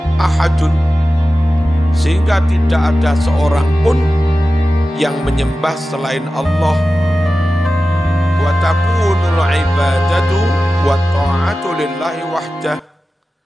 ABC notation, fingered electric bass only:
X:1
M:4/4
L:1/8
Q:"Swing 16ths" 1/4=75
K:Fdor
V:1 name="Fingered electric bass" clef=bass
E,,4 E,,4 | E,,4 z B,,, z2 | F,,4 F,,4 | F,,4 F,, z3 |]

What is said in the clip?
ahadun. Sehingga tidak ada seorang pun yang menyembah selain Allah. Wa takunul ibadatu wa ta'atu lillahi wahdah.